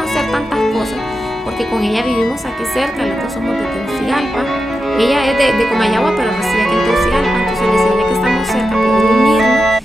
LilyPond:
<<
  \new Staff \with { instrumentName = "Violin" } { \time 3/4 \key e \major \tempo 4 = 129 a''2 a''4 | gis''4 cis'''8 b''8 a''8 gis''8 | \key cis \minor cis''16 e''16 cis''16 e''16 cis''16 e''16 cis''16 e''16 gis''16 fis''16 gis''16 fis''16 | cis''16 e''16 cis''16 e''16 cis''16 e''16 cis''16 e''16 cis''16 e''16 cis''16 e''16 |
a''16 fis''16 a''16 fis''16 a''16 fis''16 a''16 fis''16 cis'''16 b''16 cis'''16 b''16 | fis''16 a''16 fis''16 a''16 fis''16 a''16 fis''16 a''16 fis''16 a''16 fis''16 a''16 | \key a \lydian a''2. | }
  \new Staff \with { instrumentName = "Cello" } { \time 3/4 \key e \major a,4 a4 b,4 | e,4 fis,4 fis'4 | \key cis \minor e'8 dis'8 e'8 fis'8 gis'8 a'8 | gis'16 fis'8 e'16 gis'4 b'4 |
a'8 gis'8 a'8 b'8 cis''8 d''8 | cis''16 b'8 a'16 cis''4 r8 b'8 | \key a \lydian a'8 cis''4. e''4 | }
  \new Staff \with { instrumentName = "Violin" } { \time 3/4 \key e \major cis''8 b'8 a'8 gis'8 fis'4 | fis'4 e'4 dis'4 | \key cis \minor cis'8 b8 cis'8 dis'8 dis'8 fis'8 | e'16 dis'8 cis'16 e'4 gis'4 |
fis'8 e'8 fis'8 gis'8 gis'8 b'8 | a'16 gis'8 fis'16 a'4 r8 gis'8 | \key a \lydian e'8 a'4. cis''4 | }
  \new Staff \with { instrumentName = "Viola" } { \time 3/4 \key e \major e'4 cis'4 dis'8 dis'8 | e'2~ e'8 r8 | \key cis \minor cis'4 cis'4 bis4 | cis'4 cis'4 cis'4 |
fis4 fis4 eis4 | fis4 fis4 fis4 | \key a \lydian a2. | }
>>